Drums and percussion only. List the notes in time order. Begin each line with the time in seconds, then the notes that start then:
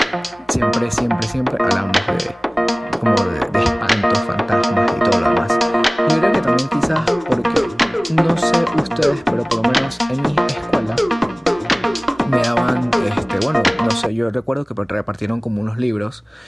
0.00 kick, clap
0.25 open hi-hat
0.49 kick
0.73 open hi-hat
0.98 kick, open hi-hat
1.22 open hi-hat
1.47 kick
1.71 open hi-hat
1.95 kick, clap
2.20 open hi-hat
2.44 kick
2.68 open hi-hat
2.93 kick, open hi-hat
3.17 open hi-hat
3.42 kick
3.66 open hi-hat
3.90 kick, clap
4.15 open hi-hat
4.39 kick
4.64 open hi-hat
4.88 kick, open hi-hat
5.12 open hi-hat
5.37 kick
5.61 open hi-hat
5.85 kick, clap
6.10 open hi-hat
6.34 kick, shaker
6.48 shaker
6.59 open hi-hat, shaker
6.72 shaker
6.83 kick, shaker
6.96 percussion blips, shaker
7.07 open hi-hat, high tom, shaker
7.20 shaker
7.32 kick, shaker
7.44 shaker
7.56 open hi-hat, high tom, percussion blips, shaker
7.69 shaker
7.80 kick, clap, open hi-hat, percussion blips, shaker
7.94 high tom, shaker
8.05 open hi-hat, shaker
8.18 percussion blips, shaker
8.29 kick, shaker
8.43 shaker
8.54 open hi-hat, shaker
8.67 percussion blips, shaker
8.78 kick, shaker
8.90 shaker
9.02 open hi-hat, high tom, shaker
9.16 shaker
9.26 kick, shaker
9.40 shaker
9.51 open hi-hat, percussion blips, shaker
9.65 shaker
9.76 kick, clap, open hi-hat, shaker
9.89 shaker
10.00 open hi-hat, shaker
10.14 shaker
10.25 kick, shaker
10.38 percussion blips, shaker
10.49 open hi-hat, shaker
10.62 shaker
10.73 kick, shaker
10.87 shaker
10.98 open hi-hat, high tom, shaker
11.11 shaker
11.22 kick, percussion blips, shaker
11.36 shaker
11.46 open hi-hat, high tom, percussion blips, shaker
11.60 shaker
11.71 kick, clap, open hi-hat, shaker
11.84 high tom, shaker
11.95 open hi-hat, shaker
12.08 percussion blips, shaker
12.19 kick, shaker
12.33 shaker
12.44 open hi-hat, shaker
12.57 shaker
12.68 kick, shaker
12.81 shaker
12.93 open hi-hat, high tom, percussion blips, shaker
13.06 shaker
13.17 kick, shaker
13.30 shaker
13.42 open hi-hat, shaker
13.55 shaker
13.66 kick, clap, open hi-hat, shaker
13.79 percussion blips, shaker
13.90 open hi-hat, shaker
14.03 shaker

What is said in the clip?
siempre, siempre, siempre hablábamos de, como de, espantos, fantasmas y todo lo demás. Yo creo que también quizás porque, no sé ustedes, pero por lo menos en mi escuela, me daban, este, bueno, no sé, yo recuerdo que repartieron como unos libros,